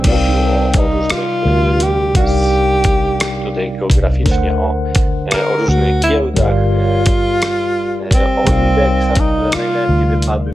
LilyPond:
<<
  \new Staff \with { instrumentName = "Tine electric piano" } { \time 6/8 \key c \minor \tempo 4. = 57 <c g ees' bes' d'' f''>2. | <c g d' ees' bes' d'' f''>2. | <d d' bes' c'' fis''>2. | <g g' bes' d'' f''>2. |
<c g ees' bes' d'' f''>2. | }
  \new Staff \with { instrumentName = "Tenor saxophone" } { \time 6/8 \key c \minor c'4 ees'8 f'4 g'8 | g'2~ g'8 r8 | r4. bes'8 fis'8 e'8 | f'2~ f'8 c'8~ |
c'4 ees'8 f'4 r8 | }
  \new Staff \with { instrumentName = "Fingered electric bass" } { \clef bass \time 6/8 \key c \minor c,4. r8 d,4 | c,2~ c,8 c,8 | d,4. r8 d,4 | g,,2~ g,,8 bes,,8 |
c,4. r8 d,4 | }
  \new DrumStaff \with { instrumentName = "Drums" } \drummode { \time 6/8 <cymc hh bd>4 <hh bd>8 <hh ss>4 hh8 | <hh bd>4 <hh bd>8 <hh ss>4 <hh bd>8 | <hh bd>4 <hh bd>8 <hh ss>4 hh8 | <hh bd>4 <hh bd>8 <hh ss>4 <hh bd>8 |
<hh bd>4 <hh bd>8 <hh ss>4 hh8 | }
>>